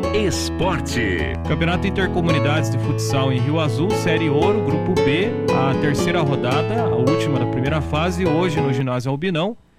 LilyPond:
\new Staff \with { instrumentName = "Nylon-string guitar" } { \time 2/4 \key a \major \tempo 4 = 55 << { <e' cis''>4 r4 | <e' cis''>4. <cis' a'>8 | <b gis'>8 <cis' a'>8 <d' b'>8 <eis' d''>8 | <a' e''>8 <e' cis''>4 <d' b'>16 <b gis'>16 | } \\ { e,16 e16 cis16 a16 e,16 e16 b,16 gis16 | a,16 e16 a16 e16 a16 b16 e16 a16 | gis,16 eis16 d16 b16 eis16 gis16 eis16 d16 | a,16 e16 a16 cis'16 e,16 gis16 b,16 d'16 | } >> }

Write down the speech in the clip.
Esporte. Campeonato Intercomunidades de Futsal em Rio Azul, Série Ouro, Grupo B, a terceira rodada, a última da primeira fase, hoje no ginásio Albinão.